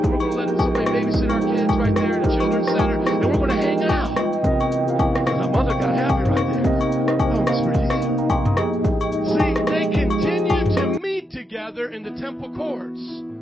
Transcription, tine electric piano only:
Already playing: F3 D#4 G4 G#4
0.46 F3 D#4 G4 A#4
1.40 F3 D#4 G4 A4
1.50 A#4
2.22 F3 D#4 G4 A#4
2.66 F3 D#4 G4 A#4
3.05 F3 D#4 G4 G#4
3.60 F3 D#4 G4 A#4
4.15 G3 F4 B4 D#5
4.42 C3 C4 A#4 D#5
4.86 C3 C4 A#4 F5
5.80 C3 C4 A#4 F5
6.63 C3 C4 A#4 D#5
7.06 C3 C4 A#4 D#5
7.45 C3 C4 A#4 F5
8.18 F5 A#5
8.30 G5 C6
8.46 A#5 D#6
8.55 F3 D#4 G4 G#4
9.26 F3 D#4 G4 G#4
10.21 F3 D#4 G4 G#4

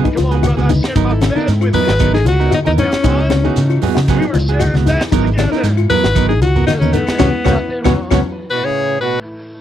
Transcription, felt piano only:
0.04 D#4
0.16 F4
0.43 F#4
0.69 D#4
0.95 D#4
1.22 C#4
1.36 D#4
1.61 F4
1.87 F#4
2.13 D#4
2.25 F4
2.51 F#4
2.78 D#4
3.03 D#4
3.29 C#4
3.43 D#4
3.69 F4
3.95 F#4
4.21 D#4
4.33 F4
4.60 F#4
4.86 D#4
5.11 D#4
5.38 C#4
5.52 D#4
5.77 F4
6.03 F#4
6.30 D#4
6.41 F4
6.67 F#4
6.94 D#4
7.19 B3 C#4 F#4
7.45 B3 C#4 F#4
7.85 B3 C#4 F#4
8.11 B3 C#4 F#4

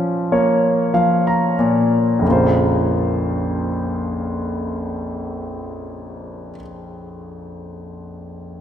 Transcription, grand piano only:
Already playing: A#2 F3 C#4
0.32 A#3 C#5
0.94 F3 F5
1.27 A#5
1.59 A#2
2.19 A#1 F2
2.25 C#3 A#3
2.30 F4 C5

